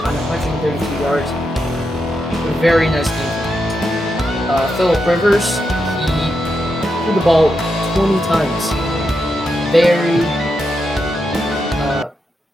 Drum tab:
CC |x---------------|x-x-x-x-x-x-x-x-|x-x-x-x-x-x-x-x-|x-x-x-x-x-x-x-x-|
HH |----o---o-------|----------------|----------------|----------------|
SD |----o-------o---|----o------oo---|----o------oo---|----o-------oo--|
T2 |--------------o-|----------------|----------------|----------------|
FT |---------------o|----------------|----------------|----------------|
BD |o-o-----o-------|o-----o---o---o-|o---------o---o-|o---------o---o-|